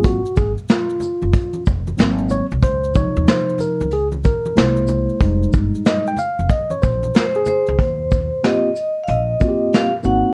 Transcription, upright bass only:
X:1
M:4/4
L:1/16
Q:"Swing 16ths" 1/4=93
K:Ebmix
V:1 name="Upright bass" clef=bass
A,,,2 A,,, z4 _G,,, z2 F,,,2 A,,,3 C,, | D,,3 E,, z3 D,,4 z C,,4 | F,,,2 G,,, z4 F,,, z2 B,,,2 z3 D,, | E,,4 z4 B,,,2 z4 A,,, z |]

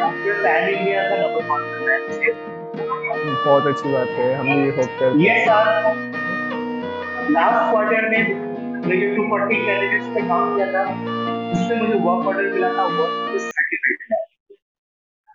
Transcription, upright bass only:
X:1
M:4/4
L:1/16
Q:"Swing" 1/4=89
K:Ebm
V:1 name="Upright bass" clef=bass
E,,8 B,,,2 z2 A,, G,, F,, E,, | E,,6 B,,,2 B,,,8 | =B,,,6 ^F,,2 F,,8 | A,,,6 C,,2 C,,8 |
B,,,6 F,,2 F,,8 |]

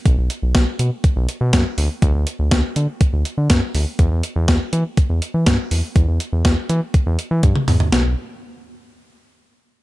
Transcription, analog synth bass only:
X:1
M:4/4
L:1/16
Q:1/4=122
K:Edor
V:1 name="Analog synth bass" clef=bass
B,,, B,,, z B,,, B,,, z B,, z2 B,,, z B,, F,, z D,, z | D,, D,, z D,, D,, z D, z2 D,, z D, F,, z D,, z | E,, E,, z E,, E,, z E, z2 E,, z E, G,, z E,, z | E,, E,, z E,, E,, z E, z2 E,, z E, G,, z E,, z |
B,,,2 z12 z2 |]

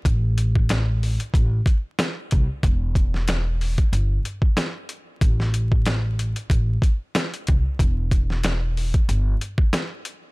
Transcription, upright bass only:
X:1
M:4/4
L:1/16
Q:"Swing 16ths" 1/4=93
K:Ador
V:1 name="Upright bass" clef=bass
A,,,6- A,,, z A,,,2 z4 C,, z | E,,,6- E,,, z G,,,2 z6 | A,,,6- A,,, z A,,,2 z4 C,, z | E,,,6- E,,, z G,,,2 z6 |]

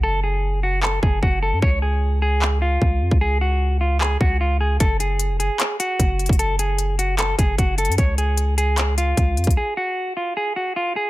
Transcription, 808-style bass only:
X:1
M:4/4
L:1/16
Q:1/4=151
K:F#m
V:1 name="808-style bass" clef=bass
F,,,8- F,,,2 F,,,2 F,,,3 F,, | C,,12 C,,2 ^E,, C,,- | C,,8- C,,2 C,,6 | F,,,4- F,,, ^E,,, F,,, z4 z F,,,3 F,,,- |
F,,,8- F,,,2 F,,,2 F,,,3 F,, | C,,12 C,,2 ^E,, C,, | z16 |]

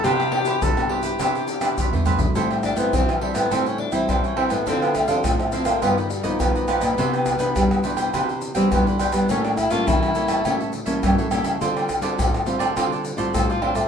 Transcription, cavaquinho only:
X:1
M:4/4
L:1/16
Q:1/4=104
K:C
V:1 name="Cavaquinho"
[GBce] [Bce] z [Bce]3 [GBce] [Bce] [GBce] [Bce] z [Bce] [GBce] [Bce] [GBce] [Bce] | [K:Am] [Aceg] [ceg] z [ceg]3 [Aceg] [ceg] [Aceg] [ceg] z [ceg] [Aceg] [ceg] [Aceg] [ceg] | [DAcf] [Acf] z [Acf]3 [DAcf] [Acf] [FGB^d] [GBd] z [GBd] [FGBd] [GBd] [FGBd] [GBd] | [EBcg] [Bcg] z [Bg]3 [EBcg] [Bcg] [EBcg] [Bcg] z [Bcg] [EBcg] [Bcg] [EBcg] [Bcg] |
[GA^ce] [Ace] z [Ace]3 [GAce] [Ace] [GAce] [Ace] z [Ace] [GAce] [Ace] [GAce] [Ace] | [FAcd] [Acd] z [Acd]3 [FAcd] [Acd] [FAcd] [Acd] z [Acd] [FAcd] [Acd] [FAcd] [Acd] |]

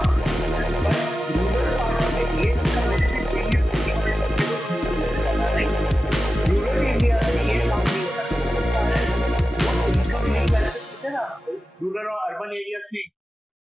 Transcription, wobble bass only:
X:1
M:4/4
L:1/16
Q:"Swing 16ths" 1/4=138
K:Fm
V:1 name="Wobble bass" clef=bass
E,,, E,,,2 E,,,4 E,, z4 B,,,3 E,,,- | E,,,3 E,,,4 E,, B,,,3 E,,,2 E,,,3 | A,,, A,,,2 A,,,4 A,,, z4 E,,,3 A,,,- | A,,,3 A,,,4 A,,, A,,,2 A,,,6 |
B,,, B,,,2 B,,,4 B,,, z4 F,,,3 B,,,- | B,,,3 B,,,4 B,,, B,,,3 B,,, A,,,2 D,,2 | F,,,2 z12 z2 |]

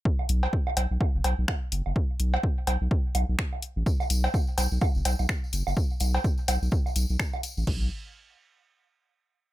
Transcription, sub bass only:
X:1
M:4/4
L:1/16
Q:"Swing 16ths" 1/4=126
K:Clyd
V:1 name="Sub bass" clef=bass
z2 B,,, z3 B,,, B,,, z F,,, B,,, B,,, z2 F,,, F,,, | z2 B,,, z3 B,,, B,,, z2 B,,, B,,, z3 A,,, | z2 B,,, z3 B,,, B,,, z F,,, B,,, B,,, z2 F,,, F,,, | z2 B,,, z3 B,,, B,,, z2 B,,, B,,, z3 A,,, |
B,,,2 z12 z2 |]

